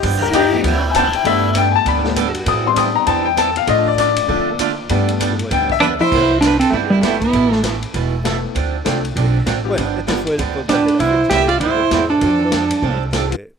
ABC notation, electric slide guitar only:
X:1
M:4/4
L:1/8
Q:"Swing" 1/4=197
K:C
V:1 name="Electric slide guitar"
z8 | z8 | z8 | z8 |
z6 D E- | E2 D C A, G, A, B,- | B,2 z6 | z8 |
z6 D2 | E2 G F E3 D- | D4- D z3 |]